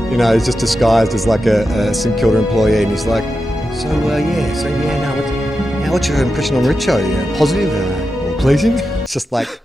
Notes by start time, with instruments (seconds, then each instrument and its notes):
Already playing: detuned saw bass F#1, double bass section F#2, cello section A#3, viola section A#3, french horn section F#4, violin section C#5 A#5
0.12 synth arpeggio sound C#4
0.25 cello section B3, synth arpeggio sound F#4, taiko mid
0.39 synth arpeggio sound F#3, taiko
0.54 cello section C#4, synth arpeggio sound F#4, french horn section A#4
0.68 taiko mid
0.82 synth arpeggio sound F#3, cello section D#4, taiko
1.10 cello section C#4, synth arpeggio sound F#4
1.24 synth arpeggio sound F#3, taiko
1.38 cello section A#3, taiko mid
1.53 synth arpeggio sound F#4
1.66 detuned saw bass E1, double bass section E2, synth arpeggio sound E3, viola section B3, cello section B3, french horn section B4, violin section E5 G#5, taiko
1.81 synth arpeggio sound B3, taiko mid
1.95 cello section G#3, synth arpeggio sound G#3
2.09 taiko mid
2.22 synth arpeggio sound E3, cello section B3, taiko
2.37 synth arpeggio sound B3
2.51 synth arpeggio sound E4, taiko mid
2.65 synth arpeggio sound E3, taiko
2.78 cello section E4, synth arpeggio sound E4, french horn section G#4
2.93 taiko mid
3.06 synth arpeggio sound E3, cello section C#4, taiko
3.35 cello section B3, synth arpeggio sound E4
3.49 synth arpeggio sound E3, taiko
3.63 french horn section F#4, taiko mid
3.77 synth arpeggio sound E4
3.91 double bass section C#2, detuned saw bass C#2, synth arpeggio sound C#3, cello section A#3, viola section C#4, french horn section F4, violin section F5, taiko
4.05 synth arpeggio sound G#3, taiko mid
4.18 synth arpeggio sound F3, cello section G#3
4.33 taiko mid
4.46 synth arpeggio sound C#3, cello section A#3, taiko
4.61 synth arpeggio sound G#3
4.75 cello section B3, synth arpeggio sound C#4, taiko mid
4.89 synth arpeggio sound C#3, taiko
5.03 cello section C#4, synth arpeggio sound C#4, french horn section G#4
5.17 taiko mid
5.31 synth arpeggio sound C#3, taiko
5.45 taiko mid
5.58 cello section C#4, synth arpeggio sound C#4, taiko high
5.73 synth arpeggio sound C#3, taiko high
5.86 french horn section F4, taiko high
6.01 synth arpeggio sound C#4, taiko low
6.14 double bass section G#1, detuned saw bass G#1, synth arpeggio sound G#3, viola section B3, cello section D#4, french horn section G#4, violin section D#5 A#5, taiko
6.29 synth arpeggio sound D#4
6.43 synth arpeggio sound B3
6.70 synth arpeggio sound G#3, cello section B3, taiko
6.85 synth arpeggio sound D#4
6.99 synth arpeggio sound G#4
7.12 synth arpeggio sound G#3, taiko
7.26 cello section C#4, synth arpeggio sound G#4, french horn section A#4
7.55 synth arpeggio sound G#3, cello section D#4, taiko
7.82 cello section C#4, synth arpeggio sound G#4
7.97 synth arpeggio sound G#3, taiko
8.10 cello section B3, french horn section B4
8.25 synth arpeggio sound G#4
8.38 detuned saw bass F#1, double bass section F#1, synth arpeggio sound F#3, cello section A#3, viola section A#3, french horn section C#5, violin section C#5 F#5, taiko
8.53 synth arpeggio sound C#4
8.67 synth arpeggio sound A#3, cello section B3
8.94 synth arpeggio sound F#3, cello section A#3, taiko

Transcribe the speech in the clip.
You know, he's just disguised as like a, a St Kilda employee, and he's like, "So, uh, yeah, so yeah, now what? Now, what's your impression on Richo? Yeah, positive uh, or pleasing?" It's just like,